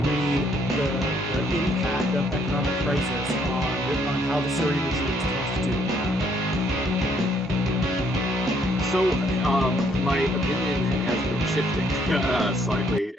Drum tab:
HH |o---o---o---o---|o---o---o---o---|o---o---o---o---|o---o---o---o---|
SD |----o-------o---|----o-------o---|----o-------o---|----o-------o---|
BD |o-oo-oo-oooo--oo|ooo--oo-o-----oo|o-oo-oo-oooo--oo|ooo--oo-oooo-ooo|

HH |o---o---o---o---|
SD |----o-------o---|
BD |o-oo-oo-oooo--oo|